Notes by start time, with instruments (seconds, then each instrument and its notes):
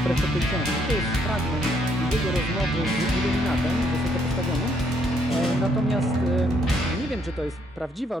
Already playing: fingered electric bass B1, overdriven electric guitar B2
0.16 fingered electric bass D2, overdriven electric guitar D3, kick, ride
0.40 fingered electric bass A1, overdriven electric guitar A2, kick, ride
0.65 fingered electric bass D2, overdriven electric guitar D3, snare, ride
0.89 fingered electric bass A1, overdriven electric guitar A2, kick, ride
1.14 fingered electric bass E1, overdriven electric guitar E2, kick, ride
1.39 ride
1.62 fingered electric bass B1, overdriven electric guitar B2, snare, ride
1.87 ride
2.11 fingered electric bass D2, overdriven electric guitar D3, kick, ride
2.36 fingered electric bass A1, overdriven electric guitar A2, kick, ride
2.60 fingered electric bass D2, overdriven electric guitar D3, kick
2.73 mid tom
2.84 fingered electric bass A1, overdriven electric guitar A2, snare
2.98 snare
3.07 fingered electric bass E1, overdriven electric guitar E2 B2 E3, kick, crash
3.33 kick, crash
3.46 crash
3.58 kick, crash
3.70 crash
3.82 kick, crash
3.95 crash
4.06 kick, crash
4.19 crash
4.31 kick, crash
4.43 crash
4.55 kick, crash
4.67 crash
4.79 kick, crash
4.92 crash
5.04 kick, crash
5.17 crash
5.30 snare
5.42 snare
5.53 high tom
5.65 high tom
5.78 high tom
5.90 mid tom
6.02 mid tom
6.14 mid tom
6.26 mid tom
6.38 mid tom
6.50 floor tom
6.63 floor tom
6.67 fingered electric bass E1, overdriven electric guitar E2 B2, kick, crash
6.72 overdriven electric guitar E3, snare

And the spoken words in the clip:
precz od tej książki. To jest fragment jego rozmowy z Iluminatem, wysoko postawionym. Natomiast nie wiem, czy to jest prawdziwa